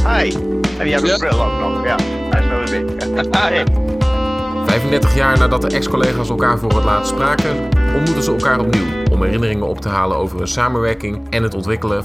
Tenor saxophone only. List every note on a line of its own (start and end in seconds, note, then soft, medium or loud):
0.00 0.14 D4 medium
1.32 1.83 C4 loud
1.85 1.97 C4 medium
1.97 2.28 E4 medium
2.32 2.83 D4 medium
3.33 3.64 B3 medium
4.02 4.53 C4 loud
4.55 4.66 C4 medium
4.67 4.98 E4 medium
5.04 5.54 D4 medium
6.71 7.22 C4 loud
7.27 7.37 C4 medium
7.38 7.68 E4 medium
7.75 8.25 D4 medium
8.73 9.04 B3 medium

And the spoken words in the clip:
Hi. En jij hebt een bril ook nog, ja. ja zo is ik. Hey. 35 jaar nadat de ex-collega's elkaar voor het laatst spraken, ontmoeten ze elkaar opnieuw om herinneringen op te halen over hun samenwerking en het ontwikkelen